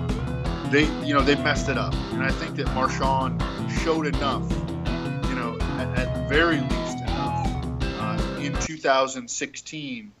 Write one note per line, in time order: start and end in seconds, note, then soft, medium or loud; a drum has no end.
0.00 0.10 G#4 medium
0.09 0.25 E2 medium
0.09 0.26 B2 medium
0.09 0.43 B4 medium
0.09 kick loud
0.09 snare medium
0.09 closed hi-hat medium
0.18 0.46 C#2 medium
0.27 0.43 E2 medium
0.27 0.44 B2 medium
0.27 closed hi-hat medium
0.45 0.62 E2 medium
0.45 0.53 E2 medium
0.45 0.63 B2 medium
0.45 0.63 E3 medium
0.45 0.83 C#5 medium
0.45 kick loud
0.45 closed hi-hat medium
0.63 0.80 E2 medium
0.63 0.81 B2 medium
0.63 0.79 C#3 medium
0.63 closed hi-hat medium
0.81 0.99 E2 medium
0.81 1.00 B2 medium
0.81 1.00 E3 medium
0.81 1.02 B4 medium
0.81 kick loud
0.81 snare loud
0.81 closed hi-hat medium
1.00 1.17 E2 medium
1.00 1.17 B2 medium
1.00 1.19 D#5 medium
1.00 closed hi-hat medium
1.18 1.35 E2 medium
1.18 1.27 E2 medium
1.18 1.36 B2 medium
1.18 1.36 E3 medium
1.18 1.71 E5 medium
1.18 kick loud
1.18 closed hi-hat medium
1.28 1.35 C#3 medium
1.36 1.54 E2 medium
1.36 1.52 E2 medium
1.36 1.54 B2 medium
1.36 closed hi-hat medium
1.55 1.72 E2 medium
1.55 1.72 B2 medium
1.55 kick medium
1.55 snare medium
1.55 closed hi-hat medium
1.66 1.93 C#2 medium
1.73 1.90 E2 medium
1.73 1.91 B2 medium
1.73 closed hi-hat medium
1.92 2.00 C2 medium
1.92 2.09 C3 medium
1.92 2.09 E3 medium
1.92 2.10 G3 medium
1.92 kick loud
1.92 closed hi-hat medium
2.10 2.26 A2 medium
2.10 2.27 C3 medium
2.10 2.27 E3 medium
2.10 closed hi-hat medium
2.29 2.46 C3 medium
2.29 2.47 E3 medium
2.29 2.47 G3 medium
2.29 kick loud
2.29 snare loud
2.29 closed hi-hat medium
2.48 2.64 C3 medium
2.48 2.65 E3 medium
2.48 closed hi-hat medium
2.65 2.74 C2 medium
2.65 2.83 C3 medium
2.65 2.83 E3 medium
2.65 2.84 G3 loud
2.65 kick loud
2.65 closed hi-hat medium
2.75 2.83 A2 medium
2.84 2.99 C2 medium
2.84 3.01 C3 medium
2.84 3.01 E3 medium
2.84 closed hi-hat medium
3.02 3.19 C3 medium
3.02 3.20 E3 medium
3.02 kick loud
3.02 snare loud
3.02 closed hi-hat medium
3.12 3.40 A1 medium
3.20 3.38 C3 medium
3.20 3.38 E3 medium
3.20 snare soft
3.20 closed hi-hat medium
3.40 3.47 C2 medium
3.40 3.57 C3 medium
3.40 3.57 E3 medium
3.40 3.58 G3 medium
3.40 kick loud
3.40 closed hi-hat medium
3.58 3.73 A2 medium
3.58 3.75 C3 medium
3.58 3.75 E3 medium
3.58 closed hi-hat medium
3.76 3.94 C3 medium
3.76 3.94 E3 medium
3.76 3.94 G3 medium
3.76 kick loud
3.76 snare loud
3.76 closed hi-hat medium
3.95 4.12 C3 medium
3.95 4.12 E3 medium
3.95 closed hi-hat medium
4.13 4.21 C2 medium
4.13 4.31 C3 medium
4.13 4.31 E3 medium
4.13 4.31 G3 medium
4.13 kick loud
4.13 closed hi-hat medium
4.22 4.30 A2 medium
4.32 4.48 C2 medium
4.32 4.49 C3 medium
4.32 4.49 E3 medium
4.32 closed hi-hat medium
4.50 4.67 D2 medium
4.50 4.67 C3 medium
4.50 4.67 E3 medium
4.50 kick loud
4.50 snare loud
4.50 closed hi-hat medium
4.68 4.87 E2 medium
4.68 4.85 C3 medium
4.68 4.85 E3 medium
4.68 closed hi-hat medium
4.86 5.04 E2 medium
4.86 4.94 E2 medium
4.86 5.04 B2 medium
4.86 5.05 E3 medium
4.86 5.04 B4 medium
4.86 kick loud
4.86 closed hi-hat medium
5.05 5.21 E2 medium
5.05 5.22 B2 medium
5.05 5.20 C#3 medium
5.05 5.43 B4 medium
5.05 closed hi-hat medium
5.23 5.41 E2 medium
5.23 5.41 B2 medium
5.23 5.41 E3 medium
5.23 kick loud
5.23 snare loud
5.23 closed hi-hat medium
5.42 5.59 E2 medium
5.42 5.59 B2 medium
5.42 5.60 A4 medium
5.42 closed hi-hat medium
5.60 5.77 E2 medium
5.60 5.68 E2 medium
5.60 5.78 B2 medium
5.60 5.78 E3 medium
5.60 5.99 B4 medium
5.60 kick loud
5.60 closed hi-hat medium
5.69 5.76 C#3 medium
5.78 5.93 E2 medium
5.78 5.95 E2 medium
5.78 5.95 B2 medium
5.78 closed hi-hat medium
5.96 6.13 E2 medium
5.96 6.14 B2 medium
5.96 6.33 D#5 medium
5.96 kick loud
5.96 snare loud
5.96 closed hi-hat medium
6.06 6.34 C#2 medium
6.15 6.31 E2 medium
6.15 6.32 B2 medium
6.15 closed hi-hat medium
6.32 6.50 E2 medium
6.32 6.41 E2 medium
6.32 6.51 B2 medium
6.32 6.51 E3 medium
6.32 6.70 E5 medium
6.32 kick loud
6.32 closed hi-hat medium
6.51 6.68 E2 medium
6.51 6.69 B2 medium
6.51 6.67 C#3 medium
6.51 closed hi-hat medium
6.70 6.88 E2 medium
6.70 6.88 B2 medium
6.70 6.88 E3 loud
6.70 6.90 D#5 medium
6.70 kick loud
6.70 snare loud
6.70 closed hi-hat medium
6.89 7.06 E2 medium
6.89 7.06 B2 medium
6.89 7.06 F#5 medium
6.89 closed hi-hat medium
7.06 7.25 E2 medium
7.06 7.15 E2 medium
7.06 7.25 B2 medium
7.06 7.25 E3 medium
7.06 7.47 G#5 medium
7.06 kick loud
7.06 closed hi-hat medium
7.17 7.24 C#3 medium
7.26 7.43 E2 medium
7.26 7.41 E2 medium
7.26 7.43 B2 medium
7.26 closed hi-hat medium
7.44 7.61 E2 medium
7.44 7.61 B2 medium
7.44 7.58 F#5 medium
7.44 kick loud
7.44 snare medium
7.44 closed hi-hat medium
7.54 7.82 C#2 medium
7.63 7.79 E2 medium
7.63 7.79 B2 medium
7.63 closed hi-hat medium
7.81 7.89 C2 medium
7.81 7.98 C3 medium
7.81 7.98 E3 medium
7.81 7.99 G3 medium
7.81 7.99 C5 medium
7.81 kick loud
7.81 closed hi-hat medium
7.99 8.15 A2 medium
7.99 8.16 C3 medium
7.99 8.16 E3 medium
7.99 8.37 C5 medium
7.99 closed hi-hat medium
8.17 8.34 C3 medium
8.17 8.35 E3 medium
8.17 8.36 G3 loud
8.17 kick loud
8.17 snare loud
8.17 closed hi-hat medium
8.36 8.53 C3 medium
8.36 8.53 E3 medium
8.36 8.55 B4 medium
8.36 closed hi-hat medium
8.54 8.62 C2 medium
8.54 8.67 C3 medium
8.54 8.67 E3 medium
8.54 8.67 G3 medium
8.54 8.67 C5 medium
8.54 kick loud
8.54 closed hi-hat medium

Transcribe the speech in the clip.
They, you know, they messed it up, and I think that Marshawn showed enough, you know, at, at very least enough uh, in 2016.